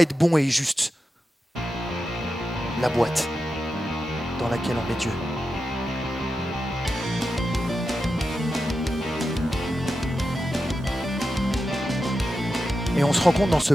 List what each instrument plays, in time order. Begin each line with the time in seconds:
1.56 picked electric bass A#1, distorted electric guitar A#2 F3 A#3
1.74 picked electric bass A#1
1.89 picked electric bass F2, distorted electric guitar A#2 F3 A#3
2.06 picked electric bass A#1, distorted electric guitar A#2 F3 A#3
2.21 picked electric bass F2, distorted electric guitar A#2 F3 A#3
2.41 picked electric bass A#1
2.54 picked electric bass G1, distorted electric guitar A#2 F3 A#3
2.70 picked electric bass D2, distorted electric guitar A#2 F3 A#3
2.86 picked electric bass D#2, distorted electric guitar D#3 A#3 D#4
3.07 picked electric bass D#2
3.20 picked electric bass D#2, distorted electric guitar D#3 A#3 D#4
3.35 distorted electric guitar D#3 A#3 D#4
3.39 picked electric bass D#2
3.52 picked electric bass D#2, distorted electric guitar D#3 A#3 D#4
3.73 picked electric bass G2
3.86 picked electric bass D#2, distorted electric guitar D#3 A#3 D#4
4.03 distorted electric guitar D#3 A#3 D#4
4.08 picked electric bass D#2
4.19 distorted electric guitar F2 C3 F3
4.24 picked electric bass F1
4.39 picked electric bass F1
4.55 picked electric bass C2, distorted electric guitar F2 C3 F3
4.70 picked electric bass F1, distorted electric guitar F2 C3 F3
4.86 picked electric bass C2, distorted electric guitar F2 C3 F3
5.05 picked electric bass F1
5.21 picked electric bass D2, distorted electric guitar F2 C3 F3
5.37 picked electric bass F1, distorted electric guitar F2 C3 F3
5.53 picked electric bass C2, distorted electric guitar C3 G3 C4
5.71 picked electric bass C2
5.87 picked electric bass C2, distorted electric guitar C3 G3 C4
6.03 picked electric bass C2, distorted electric guitar C3 G3 C4
6.19 picked electric bass C2, distorted electric guitar C3 G3 C4
6.37 picked electric bass F2
6.52 picked electric bass C2, distorted electric guitar C3 G3 C4
6.70 picked electric bass C2, distorted electric guitar C3 G3 C4
6.86 picked electric bass A#1, distorted electric guitar A#2 F3 A#3, overdriven electric guitar A3 A4, kick, crash
7.03 picked electric bass A#1, distorted electric guitar A#2 F3, overdriven electric guitar A#3 A#4
7.20 picked electric bass A#1, distorted electric guitar A#2 F3 A#3, snare, open hi-hat
7.37 picked electric bass A#1, distorted electric guitar A#2 F3, overdriven electric guitar C4 C5, kick
7.54 picked electric bass A#1, distorted electric guitar A#2 F3, kick, open hi-hat
7.69 distorted electric guitar A#2 F3, overdriven electric guitar D4 D5
7.86 picked electric bass A#1, distorted electric guitar A#2 F3 A#3, snare, open hi-hat
8.01 picked electric bass E2, distorted electric guitar A#2 F3, overdriven electric guitar C4 C5, kick
8.18 picked electric bass D#2, distorted electric guitar D#3 A#3 D#4, overdriven electric guitar A#3 A#4, kick, open hi-hat
8.34 distorted electric guitar D#3 A#3, overdriven electric guitar A4
8.39 picked electric bass D#2, overdriven electric guitar A3
8.51 distorted electric guitar D#3 A#3 D#4, snare, open hi-hat
8.55 picked electric bass D#2
8.69 picked electric bass D#2, distorted electric guitar D#3 A#3, overdriven electric guitar G3 G4, kick
8.84 picked electric bass D#2, distorted electric guitar D#3 A#3, kick, open hi-hat
9.01 picked electric bass D#2, distorted electric guitar D#3 A#3 D#4
9.17 picked electric bass D#2, distorted electric guitar D#3 A#3, snare, open hi-hat
9.35 picked electric bass E2, distorted electric guitar D#3 A#3, kick
9.51 picked electric bass F1, distorted electric guitar F2 C3 F3, overdriven electric guitar A4, kick, open hi-hat
9.56 overdriven electric guitar A3
9.68 picked electric bass F1, distorted electric guitar F2 C3
9.86 picked electric bass F1, distorted electric guitar F2 C3 F3, snare, open hi-hat
10.03 picked electric bass F1, distorted electric guitar F2 C3, kick
10.18 picked electric bass F1, distorted electric guitar F2 C3, overdriven electric guitar C4 C5, kick, open hi-hat
10.35 distorted electric guitar F2 C3, overdriven electric guitar E4 E5
10.53 picked electric bass F1, distorted electric guitar F2 C3 F3, overdriven electric guitar D4 D5, snare, open hi-hat
10.69 picked electric bass C2, distorted electric guitar F2 C3, overdriven electric guitar E4 E5, kick
10.85 picked electric bass C2, distorted electric guitar C3 G3 C4, overdriven electric guitar E4 E5, kick, open hi-hat
11.03 picked electric bass C2, distorted electric guitar C3 G3, overdriven electric guitar D5
11.08 overdriven electric guitar D4
11.19 picked electric bass C2, distorted electric guitar C3 G3 C4, overdriven electric guitar C4 C5, snare, open hi-hat
11.35 picked electric bass C2, distorted electric guitar C3 G3, overdriven electric guitar C4 C5, kick
11.51 picked electric bass C2, distorted electric guitar C3 G3, overdriven electric guitar G3 G4, kick
11.55 snare
11.68 distorted electric guitar C3 G3 C4, overdriven electric guitar D5
11.72 picked electric bass C2, overdriven electric guitar D4, snare
11.86 picked electric bass C2, distorted electric guitar C3 G3, snare
12.01 picked electric bass C2, distorted electric guitar C3 G3, overdriven electric guitar C4 C5, snare
12.16 distorted electric guitar A#2 F3 A#3, overdriven electric guitar A#4, kick
12.20 picked electric bass A#1, overdriven electric guitar A#3, open hi-hat
12.33 distorted electric guitar A#2 F3, overdriven electric guitar A3 A4
12.38 picked electric bass A#1
12.51 distorted electric guitar A#2 F3 A#3, overdriven electric guitar A3 A4, open hi-hat
12.55 picked electric bass A#1, snare
12.66 distorted electric guitar A#2 F3, overdriven electric guitar A#3 A#4, kick
12.71 picked electric bass A#1
12.86 picked electric bass A#1, distorted electric guitar A#2 F3, kick, open hi-hat
12.99 distorted electric guitar A#2 F3, overdriven electric guitar A#4
13.03 overdriven electric guitar A#3
13.20 picked electric bass A#1, distorted electric guitar A#2 F3 A#3, snare, open hi-hat
13.30 overdriven electric guitar A#4
13.35 picked electric bass E2, distorted electric guitar A#2 F3, overdriven electric guitar A#3, kick
13.49 overdriven electric guitar C4 C5, kick, open hi-hat
13.53 picked electric bass D#2, distorted electric guitar D#3 A#3 D#4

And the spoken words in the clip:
être bon et juste. La boîte. dans laquelle on met Dieu. Et on se rend compte dans ce